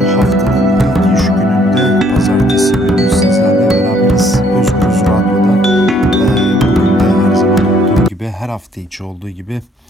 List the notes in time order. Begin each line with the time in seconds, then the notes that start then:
Already playing: G3 B3 D4 E4 G4 B4 E5 F#5
0.22 high conga, low conga
0.32 muted conga
0.47 low conga
0.80 muted conga, low conga
0.95 high conga
1.19 high conga
1.77 F#4
2.01 G3 B3 D4 G4 F#5
2.16 high conga, low conga
2.26 muted conga
2.40 low conga
2.49 G4 B4
2.74 muted conga, low conga
2.89 high conga
2.98 B4
3.12 high conga
3.22 C#5
3.70 B4, muted conga
3.95 C#5
4.10 high conga, low conga
4.20 muted conga
4.33 low conga
4.67 muted conga, low conga
4.82 high conga
5.06 high conga
5.64 F#4
5.88 G3 B3 D4 E4 F#4 B4 D5
6.03 high conga, low conga
6.13 G4, muted conga
6.28 low conga
6.37 F#4
6.61 E4, muted conga, low conga
6.76 high conga
7.00 high conga
7.57 muted conga
7.96 high conga, low conga